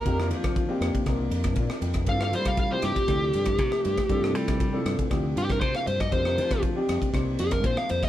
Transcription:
<<
  \new Staff \with { instrumentName = "Lead electric guitar" } { \time 4/4 \key g \phrygian \tempo 4 = 119 bes'8 r2. r8 | f''16 f''16 c''16 f''16 f''16 c''16 g'2~ g'8~ | g'8 r2 g'16 bes'16 c''16 f''16 c''16 ees''16 | c''4 r4. aes'16 bes'16 c''16 f''16 c''16 ees''16 | }
  \new Staff \with { instrumentName = "Grand piano" } { \time 4/4 \key g \phrygian << { r2. d''8 g''8 | r1 | r1 | r1 | } \\ { <bes c' d' ees' g'>16 <bes c' d' ees' f'>8. r16 <bes c' d' ees' g'>8 r16 <bes c' d' ees' bes'>4.~ <bes c' d' ees' bes'>16 r16 | <f c' d' e' a'>16 <f c' d' e' a'>8. r16 <f c' d' e' g'>8 r16 <f c' d' e' a'>4.~ <f c' d' e' a'>16 r16 | <f c' d' e' a'>16 <f c' d' e' a'>8. r16 <f c' d' e' a'>8 r16 <f c' d' e' g'>4.~ <f c' d' e' g'>16 r16 | <g c' d' ees' bes'>16 <g c' d' ees' bes'>8. r16 <g c' d' ees' g'>8 r16 <g c' d' ees' c''>4.~ <g c' d' ees' c''>16 r16 | } >> }
  \new Staff \with { instrumentName = "Ambient pad" } { \clef bass \time 4/4 \key g \phrygian <ees bes f'>1 | <c f a e'>1~ | <c f a e'>1 | <ees g bes>1 | }
  \new Staff \with { instrumentName = "Fingered electric bass" } { \clef bass \time 4/4 \key g \phrygian f,8 f4 f,16 r16 c,8 f,8 bes,16 r16 f,8 | g,8 g4 g,16 r16 d,8 g,8 c16 r16 g,16 r16 | g,8 g4 g,16 r16 d,8 g,8 c16 r16 g,8 | f,8 f4 f,16 r16 c,8 f,8 bes,16 r16 f,16 r16 | }
  \new DrumStaff \with { instrumentName = "Drums" } \drummode { \time 4/4 <bd cymr>16 ss16 cymr16 <bd cymr ss>16 <bd cymr>8 <cymr ss>16 <bd cymr>16 <bd cymr ss>8 cymr16 <bd cymr ss>16 <bd cymr>16 ss16 cymr16 <bd cymr ss>16 | <bd cymr>16 ss16 cymr16 <bd cymr ss>16 <bd cymr>8 <cymr ss>16 <bd cymr>16 <bd cymr ss>8 cymr16 <bd cymr ss>16 <bd cymr>16 ss16 cymr16 <bd cymr ss>16 | <bd cymr>16 ss16 cymr16 <bd cymr ss>16 <bd cymr>8 <cymr ss>16 <bd cymr>16 <bd cymr ss>8 cymr16 <bd cymr ss>16 <bd cymr>16 ss16 cymr16 <bd cymr ss>16 | <bd cymr>16 ss16 cymr16 <bd cymr ss>16 <bd cymr>8 <cymr ss>16 <bd cymr>16 <bd cymr ss>8 cymr16 <bd cymr ss>16 <bd cymr>16 ss16 cymr16 <bd cymr ss>16 | }
>>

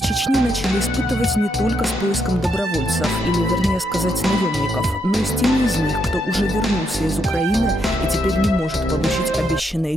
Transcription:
<<
  \new Staff \with { instrumentName = "Analog polysynth" } { \time 4/4 \key a \dorian \tempo 4 = 100 g''4 fis''2. | a''4 b''2 b''4~ | b''4 a''2. | g''4 e''2 c''4 | }
  \new Staff \with { instrumentName = "Analog synth pad" } { \clef bass \time 4/4 \key a \dorian << { <d b>1 | <e c'>1 | <d b>1 | <e c'>1 | } \\ { a1~ | a1 | g1~ | g1 | } >> }
  \new Staff \with { instrumentName = "Analog synth bass" } { \clef bass \time 4/4 \key a \dorian b,,16 r16 b,,16 fis,,16 b,,16 b,,16 b,,16 b,,16 b,,16 r16 b,,16 b,,16 b,,16 r16 b,,16 b,,16 | a,,16 r16 a,,16 e,16 a,,16 a,,16 a,,16 a,,16 a,,16 r16 a,,16 a,,16 a,,16 r16 a,,16 a,,16 | g,,16 r16 g,,16 d,16 g,,16 g,,16 g,,16 g,,16 g,,16 r16 g,,16 g,,16 g,,16 r16 g,,16 g,,16 | c,16 r16 c,16 g,,16 c,16 c,16 c,16 c,16 c,16 r16 c,16 c,16 c,16 r16 c,16 c,16 | }
  \new DrumStaff \with { instrumentName = "Drums" } \drummode { \time 4/4 <hh bd tamb>8 <hh sn tamb>16 tamb16 <hh sn tamb>8 <hh tamb>16 tamb16 <hh bd tamb>8 <hh tamb>16 tamb16 <hh sn tamb>8 <hho tamb>16 tamb16 | <hh bd tamb>8 <hh tamb>16 tamb16 <hh sn tamb>8 <hh tamb>16 tamb16 <hh bd tamb>8 <hh tamb>16 tamb16 <hh sn tamb>8 <hho tamb>16 tamb16 | <hh bd tamb>8 <hh sn tamb>16 tamb16 <hh sn tamb>8 <hh tamb>16 tamb16 <hh bd tamb>8 <hh tamb>16 tamb16 <hh sn tamb>8 <hho tamb>16 tamb16 | <hh bd tamb>8 <hh tamb>16 tamb16 <hh sn tamb>8 <hh tamb>16 tamb16 <hh bd tamb>8 <hh tamb>16 tamb16 <hh sn tamb>8 <hho tamb>16 tamb16 | }
>>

